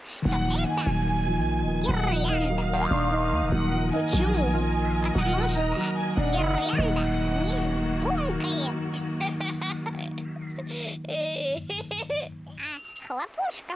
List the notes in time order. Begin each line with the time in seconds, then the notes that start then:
0.22 D#1 D#3 F#3 A#3 F#4 A#4 D#5 F#5 D#6
0.28 D#4
0.46 F3 F4
0.66 D#4 D#5 G#5
0.86 D#1 F#3 F#4
1.27 F3 F4
1.38 A#1
1.63 D#1
1.88 D#1 F#3 F#4 F#5
2.09 F3 F4
2.29 D#4 D#5 F5
2.50 F#3 F#4
2.91 D#1 D4 D5
3.11 D#4 D#5
3.31 D#2
3.42 D#1
3.49 D#1 D#3 F#3 A#3 F#4 D#5 F#5
3.55 D#4
3.72 F3 F4
3.92 D#4 D#5 G#5
4.13 A#1 F#3 F#4
4.54 F3 F4
5.15 D#1 F#3 F#4 F#5
5.35 F3 F4
5.56 D#4 D#5 A#5
5.76 F#3 F#4
5.96 G#5
6.17 D#1 D4 D5 F#5
6.38 F#1 D#4 D#5
6.73 D#3 F#3
6.78 D#1 D#3 A#3 F#4 D#5 F#5
6.84 D#4